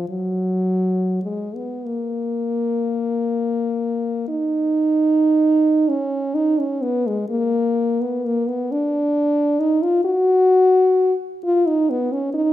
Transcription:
0.09 F#3
1.23 G#3
1.55 B3
1.86 A#3
4.28 D#4
5.89 C#4
6.35 D#4
6.59 C#4
6.82 B3
7.07 G#3
7.29 A#3
8.01 B3
8.25 A#3
8.48 B3
8.71 D4
9.60 D#4
9.82 F4
10.05 F#4
11.43 F4
11.66 D#4
11.90 B3
12.12 C#4
12.34 D#4

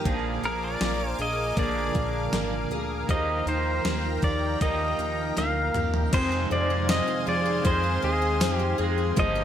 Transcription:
Already playing: A#3 D#4 G4 A#4 F5
0.05 A#1 A#2 D3 F3 A#3 D4 G#4 G#5 D6, kick, closed hi-hat
0.42 A#1 A#3 D4 G#4 A#4, closed hi-hat
0.46 F3
0.64 D5
0.81 A#1 A#3, snare, closed hi-hat
1.09 C5
1.19 A#1 G#4 D#5, closed hi-hat
1.56 A#1 A#2 D3 F3 A#3 D5, kick, closed hi-hat
1.61 D4 G#4
1.95 A#1 D4, kick, closed hi-hat
2.33 G#1 A#3, snare, closed hi-hat
2.71 D2 G#4, closed hi-hat
3.07 D#2 D#3 F3 A#3 D#5 G5 A#5, kick, closed hi-hat
3.12 D#4 G4
3.46 D#2 D#4 C5, closed hi-hat
3.85 D#2 A#3, snare, closed hi-hat
4.22 D#2 G4 D5, kick, closed hi-hat
4.61 D#2 F3 A#3 D#4 D#5, kick, closed hi-hat
4.65 G4
4.99 D#2 D#4, closed hi-hat
5.37 D2 A#3 F5, snare, closed hi-hat
5.74 D#2 G4, closed hi-hat, mid tom
5.94 floor tom
6.11 F2 C3 D#3 C4 C5 F5 G#5, kick, closed hi-hat, crash
6.15 G#3 C4 G#4
6.32 D#4
6.51 F2 C4 D5
6.70 D#4
6.89 C4 D#5, snare, closed hi-hat, tambourine
7.08 D#4
7.27 F2 G#4 D5
7.46 D#4
7.64 F2 D#3 G#3 C4 G#4 C5, kick, closed hi-hat
7.83 D#4
8.02 D#2 C4 G#4
8.22 D#4
8.40 F2 C4, snare, closed hi-hat, tambourine
8.54 G4
8.59 D#4
8.78 F2 G#3 C4 G#4
8.82 D#3
8.98 D#4
9.16 G1 G2 D#3 F3 A#3 A#4 D#5 F5 G5, kick, closed hi-hat
9.20 D#4 G4
9.35 D#4

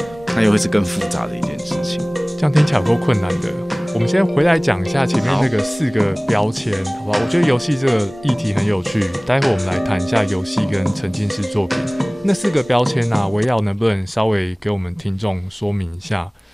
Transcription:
Already playing: A#3 A#4 D5 F5
0.00 kick, cross-stick
0.27 F1 F3 F4 G4 C5, clap, mid tom, shaker
0.44 shaker
0.57 C5, kick, shaker
0.85 shaker
1.01 F5, cross-stick, shaker
1.13 shaker
1.43 G1 D5, kick, shaker
1.59 C5, shaker
1.70 F1 F3 F4 G4 C5, kick, shaker
1.99 kick, shaker
2.16 A#4, cross-stick, shaker
2.28 shaker
2.56 C2 F3 F4 G4 C5, cross-stick, clap, mid tom, shaker
2.73 shaker
2.84 F1 F3 F4 G4 A#4 C5, kick, shaker
3.14 shaker
3.30 C5, cross-stick, shaker
3.42 shaker
3.71 G1 C5, kick, cross-stick, clap, shaker
3.88 D5, shaker
3.99 F3 F4 G4 A#4 C5
4.29 D5
4.85 F3 F4 G4 C5
5.13 C2 C4 G4 D5 D#5, kick, crash, shaker
5.42 shaker
5.59 D#5, cross-stick, shaker
5.71 shaker
6.00 D2 D5, kick, shaker
6.16 D#5, shaker
6.28 C2, kick, shaker
6.56 kick, open hi-hat, shaker
6.73 cross-stick, shaker
6.85 G5, shaker
7.13 F1 C4 G4 D5 D#5, cross-stick, clap, mid tom, shaker
7.30 shaker
7.41 A#1 A#3 F4 A4 D5 F5, kick, shaker
7.71 shaker
7.87 F5, cross-stick, shaker
7.99 shaker
8.29 A1 D5, kick, shaker
8.45 shaker
8.57 A#1, kick, shaker
8.85 C5, kick, cross-stick, open hi-hat, shaker
9.01 cross-stick, shaker
9.14 kick, cross-stick, shaker
9.42 G1 A#3 F4 A4 D5, clap, mid tom, shaker
9.59 shaker
9.70 C2 C4 G4 D5 D#5, kick, shaker
10.00 shaker
10.16 D#5, cross-stick, shaker
10.28 shaker
10.57 D2 D5, kick, shaker
10.73 C5, shaker
10.86 C2, kick, shaker
11.14 kick, open hi-hat, shaker
11.30 cross-stick, shaker
11.42 C5, shaker
11.70 F1 C4 G4 D5 D#5, cross-stick, clap, mid tom, shaker
11.87 shaker
11.99 A#1 A#3 F4 A4 A#4 D5, kick, shaker
12.28 shaker
12.44 A4, cross-stick, shaker
12.57 shaker
12.86 A1 A#4, kick, shaker
13.02 shaker
13.14 A#1 C5, kick, shaker
13.42 kick, open hi-hat, shaker

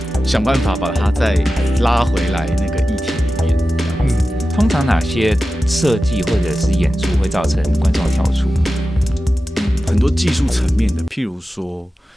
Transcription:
Already playing: E3 B3 D4 G4 D5
0.01 closed hi-hat
0.04 closed hi-hat
0.08 closed hi-hat
0.11 closed hi-hat
0.15 C2, closed hi-hat
0.20 C4
0.25 closed hi-hat
0.35 kick, closed hi-hat
0.45 closed hi-hat
0.55 snare, closed hi-hat
0.65 kick, closed hi-hat
0.75 closed hi-hat
0.86 closed hi-hat
0.96 D2, closed hi-hat
1.06 kick, closed hi-hat
1.16 D2, closed hi-hat
1.26 closed hi-hat
1.36 kick, closed hi-hat
1.46 snare, closed hi-hat
1.56 C2, closed hi-hat
1.67 closed hi-hat
1.77 kick, closed hi-hat
1.87 closed hi-hat
1.97 closed hi-hat
2.07 kick, closed hi-hat
2.17 snare, closed hi-hat
2.27 closed hi-hat
2.38 closed hi-hat
2.48 closed hi-hat
2.53 kick
2.58 E2, closed hi-hat
2.68 closed hi-hat
2.78 kick, closed hi-hat
2.88 closed hi-hat
2.98 closed hi-hat
3.08 snare, closed hi-hat
3.19 kick, closed hi-hat
3.29 closed hi-hat
3.32 closed hi-hat
3.36 E2, closed hi-hat
3.39 closed hi-hat
3.46 B3, kick, closed hi-hat
3.59 closed hi-hat
3.69 closed hi-hat
3.79 snare, closed hi-hat
3.90 closed hi-hat
4.00 B1
4.10 closed hi-hat
4.12 closed hi-hat
4.15 closed hi-hat
4.17 kick, closed hi-hat
4.20 closed hi-hat
4.23 closed hi-hat
4.25 closed hi-hat
4.28 closed hi-hat
4.30 closed hi-hat
4.40 E2, closed hi-hat
4.50 closed hi-hat
4.60 kick, closed hi-hat
4.71 snare
4.81 closed hi-hat
4.91 kick, closed hi-hat
5.01 closed hi-hat
5.11 closed hi-hat
5.21 closed hi-hat
5.25 closed hi-hat
5.28 closed hi-hat
5.31 kick, closed hi-hat
5.35 closed hi-hat
5.38 snare, closed hi-hat
5.42 closed hi-hat
5.52 closed hi-hat
5.62 kick, closed hi-hat
5.72 closed hi-hat
5.75 closed hi-hat
5.77 closed hi-hat
5.80 closed hi-hat
5.82 closed hi-hat
5.85 closed hi-hat
5.87 closed hi-hat
5.90 closed hi-hat
5.92 closed hi-hat
6.02 D2, kick
6.13 closed hi-hat
6.16 closed hi-hat
6.19 closed hi-hat
6.23 closed hi-hat
6.28 snare
6.33 kick, closed hi-hat
6.43 closed hi-hat
6.45 closed hi-hat
6.48 closed hi-hat
6.51 closed hi-hat
6.53 closed hi-hat
6.56 closed hi-hat
6.58 closed hi-hat
6.61 C2, closed hi-hat
6.73 closed hi-hat
6.80 C4, kick, closed hi-hat
6.94 closed hi-hat
7.04 snare, closed hi-hat
7.14 kick, closed hi-hat
7.24 closed hi-hat
7.34 closed hi-hat
7.44 D2, closed hi-hat
7.54 kick
7.65 D2, closed hi-hat
7.75 closed hi-hat
7.85 kick, closed hi-hat
7.95 snare, closed hi-hat
8.05 C2, closed hi-hat
8.08 closed hi-hat
8.10 closed hi-hat
8.13 closed hi-hat
8.15 closed hi-hat
8.25 kick, closed hi-hat
8.36 closed hi-hat
8.56 kick, closed hi-hat
8.58 kick
8.61 kick
8.63 kick, snare, closed hi-hat
8.76 closed hi-hat
8.96 kick
9.01 kick, closed hi-hat
9.06 E2, kick, closed hi-hat
9.17 closed hi-hat
9.27 kick, closed hi-hat
9.37 closed hi-hat
9.47 closed hi-hat
9.57 snare, closed hi-hat
9.67 kick
9.77 closed hi-hat
9.87 E2, closed hi-hat
9.98 B3, kick, closed hi-hat
10.08 D4, closed hi-hat
10.18 closed hi-hat
10.28 snare, closed hi-hat
10.38 kick, closed hi-hat
10.48 B1, closed hi-hat
10.51 closed hi-hat
10.53 closed hi-hat
10.56 closed hi-hat
10.58 closed hi-hat
10.61 closed hi-hat
10.63 closed hi-hat
10.66 closed hi-hat
10.68 kick, closed hi-hat
10.79 closed hi-hat
10.89 E2, closed hi-hat
10.99 closed hi-hat

